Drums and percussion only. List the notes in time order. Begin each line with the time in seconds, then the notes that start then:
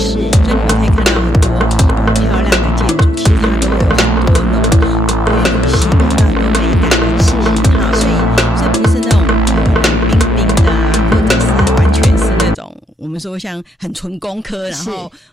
0.33 kick, closed hi-hat
0.51 cross-stick
0.69 cross-stick, closed hi-hat
0.88 kick
0.98 cross-stick
1.06 snare, closed hi-hat
1.16 cross-stick
1.35 kick
1.42 cross-stick, closed hi-hat
1.61 cross-stick
1.71 closed hi-hat
1.79 kick, closed hi-hat
1.89 cross-stick
2.07 cross-stick
2.16 closed hi-hat
2.34 cross-stick
2.52 cross-stick, snare, closed hi-hat
2.81 cross-stick
2.89 closed hi-hat
2.99 kick, cross-stick
3.17 closed hi-hat
3.25 kick, cross-stick, closed hi-hat
3.44 cross-stick
3.62 closed hi-hat
3.72 cross-stick
3.81 kick
3.91 cross-stick
3.98 snare, closed hi-hat
4.17 cross-stick
4.27 kick
4.35 cross-stick, closed hi-hat
4.64 cross-stick, closed hi-hat
4.72 kick, closed hi-hat
4.82 cross-stick
5.09 cross-stick, closed hi-hat
5.27 cross-stick
5.30 cross-stick
5.33 cross-stick
5.37 cross-stick
5.39 cross-stick
5.43 cross-stick, snare, closed hi-hat
5.55 cross-stick
5.74 kick, cross-stick
5.82 closed hi-hat
5.92 kick
6.00 cross-stick
6.10 closed hi-hat
6.18 kick, closed hi-hat
6.37 cross-stick
6.55 cross-stick, closed hi-hat
6.73 kick
6.83 cross-stick
6.91 snare, closed hi-hat
7.02 cross-stick
7.20 kick
7.28 cross-stick, closed hi-hat
7.46 cross-stick
7.56 closed hi-hat
7.64 kick, closed hi-hat
7.75 cross-stick
7.93 cross-stick
8.01 closed hi-hat
8.19 cross-stick
8.38 cross-stick, snare, closed hi-hat
8.66 cross-stick
8.74 closed hi-hat
8.84 kick, cross-stick
9.03 closed hi-hat
9.11 kick, cross-stick, closed hi-hat
9.29 cross-stick
9.47 closed hi-hat
9.57 cross-stick
9.66 kick
9.76 cross-stick
9.84 snare, closed hi-hat
10.02 cross-stick
10.13 kick
10.21 cross-stick, closed hi-hat
10.49 cross-stick, closed hi-hat
10.57 kick, closed hi-hat
10.67 cross-stick
10.94 cross-stick, closed hi-hat
11.12 kick, cross-stick
11.30 snare, closed hi-hat
11.41 cross-stick, closed hi-hat
11.59 kick, cross-stick
11.67 closed hi-hat
11.77 kick
11.85 cross-stick
11.95 closed hi-hat
12.03 kick, closed hi-hat
12.22 cross-stick
12.40 cross-stick, closed hi-hat